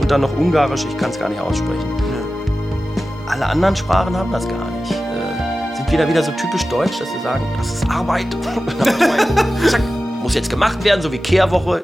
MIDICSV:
0, 0, Header, 1, 7, 480
1, 0, Start_track
1, 0, Tempo, 974026
1, 18, Time_signature, 4, 2, 24, 8
1, 4338, Tempo, 995025
1, 5760, End_track
2, 0, Start_track
2, 0, Title_t, "Violin section"
2, 0, Program_c, 0, 48
2, 2418, Note_on_c, 0, 79, 85
2, 2878, Note_off_c, 0, 79, 0
2, 2906, Note_on_c, 0, 80, 93
2, 3141, Note_on_c, 0, 82, 91
2, 3142, Note_off_c, 0, 80, 0
2, 3362, Note_off_c, 0, 82, 0
2, 3380, Note_on_c, 0, 82, 85
2, 3720, Note_off_c, 0, 82, 0
2, 5760, End_track
3, 0, Start_track
3, 0, Title_t, "String section"
3, 0, Program_c, 1, 48
3, 0, Note_on_c, 1, 68, 64
3, 0, Note_on_c, 1, 70, 68
3, 0, Note_on_c, 1, 75, 66
3, 0, Note_on_c, 1, 84, 79
3, 1920, Note_off_c, 1, 70, 0
3, 1920, Note_off_c, 1, 75, 0
3, 1921, Note_off_c, 1, 68, 0
3, 1934, Note_on_c, 1, 74, 70
3, 1935, Note_on_c, 1, 70, 80
3, 1935, Note_on_c, 1, 77, 74
3, 3838, Note_off_c, 1, 74, 0
3, 3838, Note_off_c, 1, 77, 0
3, 3841, Note_off_c, 1, 84, 0
3, 3852, Note_on_c, 1, 87, 74
3, 3853, Note_on_c, 1, 75, 66
3, 3854, Note_on_c, 1, 79, 68
3, 5757, Note_off_c, 1, 87, 0
3, 5758, Note_off_c, 1, 75, 0
3, 5758, Note_off_c, 1, 79, 0
3, 5760, Note_off_c, 1, 70, 0
3, 5760, End_track
4, 0, Start_track
4, 0, Title_t, "Grand piano"
4, 0, Program_c, 2, 0
4, 0, Control_c, 2, 64, 127
4, 0, Note_on_c, 2, 56, 54
4, 19, Note_off_c, 2, 56, 0
4, 19, Note_on_c, 2, 56, 68
4, 258, Note_on_c, 2, 63, 51
4, 501, Note_on_c, 2, 72, 51
4, 733, Note_off_c, 2, 63, 0
4, 741, Note_on_c, 2, 63, 63
4, 974, Note_off_c, 2, 56, 0
4, 982, Note_on_c, 2, 56, 62
4, 1440, Note_off_c, 2, 72, 0
4, 1679, Note_off_c, 2, 63, 0
4, 1919, Note_off_c, 2, 56, 0
4, 1939, Note_on_c, 2, 58, 65
4, 1944, Control_c, 2, 64, 0
4, 2040, Control_c, 2, 64, 127
4, 2177, Note_on_c, 2, 65, 47
4, 2419, Note_on_c, 2, 74, 56
4, 2660, Note_on_c, 2, 77, 59
4, 2892, Note_off_c, 2, 74, 0
4, 2900, Note_on_c, 2, 74, 59
4, 3118, Note_off_c, 2, 65, 0
4, 3599, Note_off_c, 2, 77, 0
4, 3840, Note_off_c, 2, 58, 0
4, 3840, Note_off_c, 2, 74, 0
4, 3857, Note_on_c, 2, 58, 66
4, 3865, Control_c, 2, 64, 0
4, 3941, Control_c, 2, 64, 127
4, 4098, Note_on_c, 2, 67, 44
4, 4332, Note_off_c, 2, 58, 0
4, 4340, Note_on_c, 2, 58, 53
4, 4567, Note_off_c, 2, 67, 0
4, 4574, Note_on_c, 2, 67, 51
4, 4804, Note_off_c, 2, 58, 0
4, 4811, Note_on_c, 2, 58, 51
4, 5519, Note_off_c, 2, 67, 0
4, 5759, Note_off_c, 2, 58, 0
4, 5760, End_track
5, 0, Start_track
5, 0, Title_t, "Steel-string acoustic guitar"
5, 0, Program_c, 3, 25
5, 0, Note_on_c, 3, 60, 54
5, 0, Note_on_c, 3, 63, 54
5, 0, Note_on_c, 3, 70, 60
5, 19, Note_on_c, 3, 56, 70
5, 133, Note_off_c, 3, 63, 0
5, 139, Note_on_c, 3, 63, 53
5, 257, Note_off_c, 3, 60, 0
5, 259, Note_on_c, 3, 60, 60
5, 378, Note_off_c, 3, 70, 0
5, 380, Note_on_c, 3, 70, 59
5, 499, Note_off_c, 3, 60, 0
5, 501, Note_on_c, 3, 60, 70
5, 616, Note_off_c, 3, 63, 0
5, 621, Note_on_c, 3, 63, 57
5, 739, Note_off_c, 3, 60, 0
5, 741, Note_on_c, 3, 60, 58
5, 856, Note_off_c, 3, 63, 0
5, 862, Note_on_c, 3, 63, 55
5, 973, Note_off_c, 3, 56, 0
5, 979, Note_on_c, 3, 56, 79
5, 1091, Note_off_c, 3, 63, 0
5, 1097, Note_on_c, 3, 63, 54
5, 1215, Note_off_c, 3, 60, 0
5, 1217, Note_on_c, 3, 60, 53
5, 1336, Note_off_c, 3, 70, 0
5, 1338, Note_on_c, 3, 70, 67
5, 1455, Note_off_c, 3, 60, 0
5, 1457, Note_on_c, 3, 60, 61
5, 1571, Note_off_c, 3, 63, 0
5, 1577, Note_on_c, 3, 63, 60
5, 1695, Note_off_c, 3, 60, 0
5, 1697, Note_on_c, 3, 60, 54
5, 1809, Note_off_c, 3, 63, 0
5, 1815, Note_on_c, 3, 63, 51
5, 1932, Note_off_c, 3, 56, 0
5, 1934, Note_on_c, 3, 58, 77
5, 1984, Note_off_c, 3, 63, 0
5, 2055, Note_on_c, 3, 65, 54
5, 2173, Note_off_c, 3, 60, 0
5, 2175, Note_on_c, 3, 62, 59
5, 2292, Note_off_c, 3, 70, 0
5, 2294, Note_on_c, 3, 72, 62
5, 2409, Note_off_c, 3, 62, 0
5, 2415, Note_on_c, 3, 62, 69
5, 2531, Note_off_c, 3, 65, 0
5, 2537, Note_on_c, 3, 65, 60
5, 2652, Note_off_c, 3, 62, 0
5, 2658, Note_on_c, 3, 62, 56
5, 2772, Note_off_c, 3, 65, 0
5, 2778, Note_on_c, 3, 65, 58
5, 2892, Note_off_c, 3, 58, 0
5, 2894, Note_on_c, 3, 58, 78
5, 3010, Note_off_c, 3, 65, 0
5, 3016, Note_on_c, 3, 65, 59
5, 3130, Note_off_c, 3, 62, 0
5, 3136, Note_on_c, 3, 62, 54
5, 3250, Note_off_c, 3, 72, 0
5, 3256, Note_on_c, 3, 72, 68
5, 3370, Note_off_c, 3, 62, 0
5, 3376, Note_on_c, 3, 62, 57
5, 3491, Note_off_c, 3, 65, 0
5, 3497, Note_on_c, 3, 65, 53
5, 3611, Note_off_c, 3, 62, 0
5, 3617, Note_on_c, 3, 62, 56
5, 3730, Note_off_c, 3, 65, 0
5, 3736, Note_on_c, 3, 65, 52
5, 3859, Note_on_c, 3, 46, 74
5, 3906, Note_off_c, 3, 65, 0
5, 3906, Note_off_c, 3, 72, 0
5, 3907, Note_off_c, 3, 62, 0
5, 3981, Note_on_c, 3, 67, 54
5, 4099, Note_on_c, 3, 63, 53
5, 4221, Note_on_c, 3, 70, 53
5, 4338, Note_off_c, 3, 58, 0
5, 4340, Note_on_c, 3, 58, 64
5, 4456, Note_off_c, 3, 67, 0
5, 4462, Note_on_c, 3, 67, 50
5, 4576, Note_off_c, 3, 63, 0
5, 4578, Note_on_c, 3, 63, 56
5, 4692, Note_off_c, 3, 67, 0
5, 4697, Note_on_c, 3, 67, 49
5, 4810, Note_off_c, 3, 46, 0
5, 4816, Note_on_c, 3, 46, 68
5, 4929, Note_off_c, 3, 67, 0
5, 4935, Note_on_c, 3, 67, 53
5, 5054, Note_off_c, 3, 63, 0
5, 5056, Note_on_c, 3, 63, 50
5, 5172, Note_off_c, 3, 70, 0
5, 5174, Note_on_c, 3, 70, 61
5, 5298, Note_off_c, 3, 58, 0
5, 5300, Note_on_c, 3, 58, 56
5, 5416, Note_off_c, 3, 67, 0
5, 5422, Note_on_c, 3, 67, 50
5, 5540, Note_off_c, 3, 63, 0
5, 5542, Note_on_c, 3, 63, 49
5, 5659, Note_off_c, 3, 67, 0
5, 5665, Note_on_c, 3, 67, 47
5, 5760, Note_off_c, 3, 46, 0
5, 5760, Note_off_c, 3, 58, 0
5, 5760, Note_off_c, 3, 63, 0
5, 5760, Note_off_c, 3, 67, 0
5, 5760, Note_off_c, 3, 70, 0
5, 5760, End_track
6, 0, Start_track
6, 0, Title_t, "Fingered electric bass"
6, 0, Program_c, 4, 33
6, 16, Note_on_c, 4, 32, 102
6, 721, Note_off_c, 4, 32, 0
6, 739, Note_on_c, 4, 34, 92
6, 1199, Note_off_c, 4, 34, 0
6, 1219, Note_on_c, 4, 32, 101
6, 1679, Note_off_c, 4, 32, 0
6, 1698, Note_on_c, 4, 32, 97
6, 1921, Note_off_c, 4, 32, 0
6, 1938, Note_on_c, 4, 34, 109
6, 2658, Note_off_c, 4, 34, 0
6, 2658, Note_on_c, 4, 36, 85
6, 3138, Note_off_c, 4, 36, 0
6, 3138, Note_on_c, 4, 34, 84
6, 3598, Note_off_c, 4, 34, 0
6, 3619, Note_on_c, 4, 32, 78
6, 3843, Note_off_c, 4, 32, 0
6, 3858, Note_on_c, 4, 34, 92
6, 4557, Note_off_c, 4, 34, 0
6, 4575, Note_on_c, 4, 36, 87
6, 4913, Note_off_c, 4, 36, 0
6, 5053, Note_on_c, 4, 34, 89
6, 5520, Note_off_c, 4, 34, 0
6, 5540, Note_on_c, 4, 31, 82
6, 5760, Note_off_c, 4, 31, 0
6, 5760, End_track
7, 0, Start_track
7, 0, Title_t, "Drums"
7, 13, Note_on_c, 9, 43, 106
7, 16, Note_on_c, 9, 36, 98
7, 62, Note_off_c, 9, 43, 0
7, 66, Note_off_c, 9, 36, 0
7, 499, Note_on_c, 9, 38, 106
7, 548, Note_off_c, 9, 38, 0
7, 738, Note_on_c, 9, 43, 64
7, 787, Note_off_c, 9, 43, 0
7, 980, Note_on_c, 9, 36, 83
7, 1030, Note_off_c, 9, 36, 0
7, 1219, Note_on_c, 9, 36, 84
7, 1268, Note_off_c, 9, 36, 0
7, 1338, Note_on_c, 9, 43, 61
7, 1388, Note_off_c, 9, 43, 0
7, 1464, Note_on_c, 9, 38, 114
7, 1513, Note_off_c, 9, 38, 0
7, 1818, Note_on_c, 9, 43, 62
7, 1867, Note_off_c, 9, 43, 0
7, 1937, Note_on_c, 9, 36, 97
7, 1937, Note_on_c, 9, 43, 100
7, 1986, Note_off_c, 9, 43, 0
7, 1987, Note_off_c, 9, 36, 0
7, 2417, Note_on_c, 9, 38, 110
7, 2467, Note_off_c, 9, 38, 0
7, 2657, Note_on_c, 9, 43, 64
7, 2706, Note_off_c, 9, 43, 0
7, 2895, Note_on_c, 9, 43, 59
7, 2897, Note_on_c, 9, 36, 85
7, 2945, Note_off_c, 9, 43, 0
7, 2947, Note_off_c, 9, 36, 0
7, 3255, Note_on_c, 9, 43, 56
7, 3304, Note_off_c, 9, 43, 0
7, 3380, Note_on_c, 9, 38, 113
7, 3430, Note_off_c, 9, 38, 0
7, 3738, Note_on_c, 9, 43, 61
7, 3787, Note_off_c, 9, 43, 0
7, 3855, Note_on_c, 9, 43, 100
7, 3857, Note_on_c, 9, 36, 109
7, 3904, Note_off_c, 9, 43, 0
7, 3907, Note_off_c, 9, 36, 0
7, 4342, Note_on_c, 9, 38, 108
7, 4390, Note_off_c, 9, 38, 0
7, 4577, Note_on_c, 9, 43, 67
7, 4625, Note_off_c, 9, 43, 0
7, 4815, Note_on_c, 9, 36, 77
7, 4863, Note_off_c, 9, 36, 0
7, 5054, Note_on_c, 9, 36, 82
7, 5102, Note_off_c, 9, 36, 0
7, 5174, Note_on_c, 9, 43, 52
7, 5222, Note_off_c, 9, 43, 0
7, 5300, Note_on_c, 9, 38, 53
7, 5349, Note_off_c, 9, 38, 0
7, 5539, Note_on_c, 9, 45, 85
7, 5587, Note_off_c, 9, 45, 0
7, 5659, Note_on_c, 9, 43, 85
7, 5708, Note_off_c, 9, 43, 0
7, 5760, End_track
0, 0, End_of_file